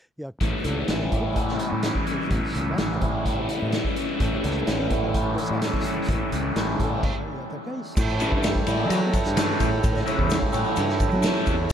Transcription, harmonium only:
4.19 7.00 E4 medium
4.19 7.00 A4 medium
4.19 7.00 C#5 medium
4.19 7.00 G5 medium
7.97 11.71 E4 medium
7.97 11.71 A4 medium
7.97 11.71 C#5 medium
7.97 11.71 G5 medium

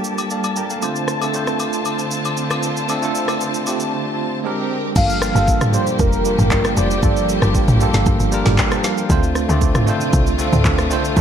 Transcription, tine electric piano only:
0.00 0.84 G3 medium
0.00 0.84 A#3 medium
0.00 0.83 D4 medium
0.00 0.84 F4 medium
0.00 0.32 A4 medium
0.00 0.84 C5 medium
0.31 0.56 A4 medium
0.31 0.55 D5 medium
0.31 0.55 F5 medium
0.57 0.70 A#4 medium
0.57 0.69 G5 medium
0.57 0.81 A#5 medium
0.71 0.95 A4 medium
0.71 0.95 F5 medium
0.82 1.13 A3 medium
0.82 1.13 C4 medium
0.82 1.14 D4 medium
0.82 1.14 F4 medium
0.82 1.14 C5 medium
1.21 1.31 A3 medium
1.21 1.31 C4 medium
1.21 1.32 D4 medium
1.21 1.32 F4 medium
1.21 1.32 A4 medium
1.33 2.17 A3 medium
1.33 2.17 C4 medium
1.33 2.17 D4 medium
1.33 2.18 F4 medium
1.33 2.18 C5 loud
2.88 2.99 A3 medium
2.88 3.00 C4 medium
2.88 3.00 D4 medium
2.88 3.00 F4 medium
2.88 3.01 A4 medium
3.02 3.54 A3 medium
3.02 3.54 C4 medium
3.02 3.55 D4 medium
3.02 3.55 F4 medium
3.02 3.55 A4 medium
3.66 4.44 A3 medium
3.66 4.43 C4 medium
3.66 4.44 D4 medium
3.66 4.45 F4 medium
3.66 4.44 G4 loud
4.44 4.86 G#3 medium
4.44 4.86 C4 medium
4.44 4.86 D4 medium
4.44 4.87 G4 medium
4.44 4.87 A#4 loud
4.96 5.27 G3 medium
4.96 5.27 A#3 medium
4.96 5.28 D4 medium
4.96 5.28 F4 medium
4.96 5.28 A4 medium
5.35 5.66 G3 medium
5.35 5.66 A#3 medium
5.35 5.66 D4 medium
5.35 5.67 F4 medium
5.35 5.67 A4 medium
5.73 6.15 G3 medium
5.73 6.15 A#3 medium
5.73 6.16 D4 medium
5.73 6.16 F4 medium
5.73 6.16 G4 medium
6.25 6.67 G3 medium
6.25 6.67 A#3 medium
6.25 6.67 D4 medium
6.25 6.68 F4 medium
6.25 6.68 A#4 medium
6.76 6.98 G3 medium
6.76 6.98 A#3 medium
6.76 6.98 D4 medium
6.76 6.99 F4 medium
6.76 6.99 C5 medium
7.02 7.34 G3 medium
7.02 7.34 A#3 medium
7.02 7.34 D4 medium
7.02 7.35 F4 medium
7.02 7.35 A4 medium
7.42 7.73 G3 medium
7.42 7.73 A#3 medium
7.42 7.73 D4 medium
7.42 7.74 F4 medium
7.42 7.74 G4 medium
7.80 8.22 G3 medium
7.80 8.22 A#3 medium
7.80 8.23 D4 medium
7.80 8.23 F4 medium
7.80 8.23 A4 loud
8.32 8.74 G3 medium
8.32 8.74 A#3 medium
8.32 8.74 D4 medium
8.32 8.75 F4 medium
8.32 8.59 A#4 loud
8.32 8.57 A#5 medium
8.59 8.72 A4 medium
8.59 8.71 F5 medium
8.59 8.83 G5 medium
8.72 8.97 C5 medium
8.72 8.96 A5 medium
8.85 9.08 F5 medium
8.98 9.23 A#4 medium
8.98 9.22 G5 medium
9.09 9.41 A3 medium
9.09 9.41 C4 medium
9.09 9.41 D4 medium
9.09 9.42 F4 medium
9.09 9.42 C5 loud
9.48 9.80 A3 loud
9.48 9.80 C4 medium
9.48 9.80 D4 medium
9.48 9.81 F4 medium
9.48 9.81 D5 loud
9.87 10.29 A3 loud
9.87 10.29 C4 medium
9.87 10.29 D4 medium
9.87 10.30 F4 medium
9.87 10.30 C5 loud
10.38 10.80 A3 medium
10.38 10.81 C4 medium
10.38 10.81 D4 medium
10.38 10.81 F4 medium
10.38 10.82 A4 loud
10.90 11.11 A3 loud
10.90 11.12 C4 medium
10.90 11.12 D4 medium
10.90 11.12 F4 medium
10.90 11.13 C5 loud
11.16 11.21 A3 loud
11.16 11.21 C4 medium
11.16 11.21 D4 medium

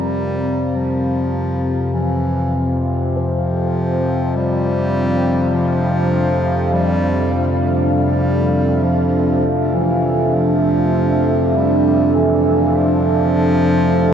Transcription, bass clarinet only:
0.00 0.77 G3 loud
0.76 1.95 F3 loud
1.94 2.85 E3 medium
3.15 4.38 F3 medium
4.36 5.56 G3 loud
5.54 6.74 F3 loud
6.73 7.68 G3 loud
7.94 8.85 G3 loud
8.84 9.75 F3 medium
9.73 10.35 E3 medium
10.34 11.58 F3 loud
11.56 12.16 G3 loud
12.15 12.77 E3 medium
12.76 14.13 F3 loud

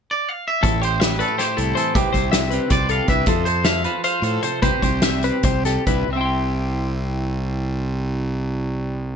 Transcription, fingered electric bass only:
0.63 1.21 A1 medium
1.58 1.72 C2 medium
1.95 2.03 C2 medium
2.14 2.58 C2 medium
2.71 3.00 C2 medium
3.08 3.23 C2 medium
3.27 3.86 F2 medium
4.22 4.38 A2 medium
4.62 4.70 C2 medium
4.82 5.30 C2 medium
5.44 5.77 C2 medium
5.86 6.04 C2 medium
6.08 9.16 C2 medium

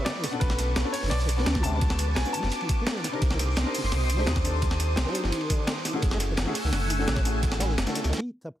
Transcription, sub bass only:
0.41 0.75 B1 loud
0.76 0.84 B1 loud
1.03 1.10 F#1 loud
1.11 1.45 B1 loud
1.46 2.15 D2 loud
2.17 2.24 B1 medium
2.43 2.51 F#1 medium
3.22 3.56 C2 loud
3.57 3.65 C2 loud
3.83 3.91 G1 loud
3.92 4.26 C2 loud
4.27 4.96 D#2 loud
4.97 5.05 C2 medium
5.24 5.32 G1 medium
6.03 6.36 F#1 loud
6.38 6.46 F#1 medium
6.64 6.72 C#2 loud
6.73 7.06 F#1 medium
7.08 7.77 A1 loud
7.78 7.86 F#1 loud
8.04 8.12 C#2 medium

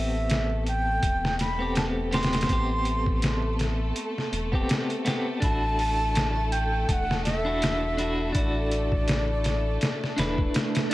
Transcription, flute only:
0.00 0.64 E5 medium
0.68 1.37 G5 medium
1.41 1.74 B5 loud
1.77 1.85 A5 medium
2.14 3.56 C6 loud
5.43 6.54 A5 loud
6.52 6.84 G5 loud
6.84 6.90 G5 medium
6.88 7.24 F#5 loud
6.88 6.93 A5 medium
7.25 8.31 E5 loud
8.35 10.50 D5 medium

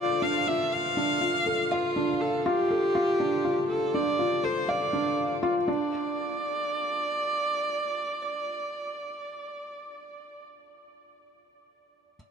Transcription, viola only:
0.00 0.24 D5 loud
0.23 0.49 F5 loud
0.48 0.74 E5 loud
0.73 1.73 F5 loud
1.71 2.22 F4 loud
2.21 2.47 A4 loud
2.46 3.69 G4 loud
3.70 3.96 A4 loud
3.95 4.45 D5 loud
4.44 4.70 C5 loud
4.69 5.43 D5 loud
5.68 10.41 D5 loud

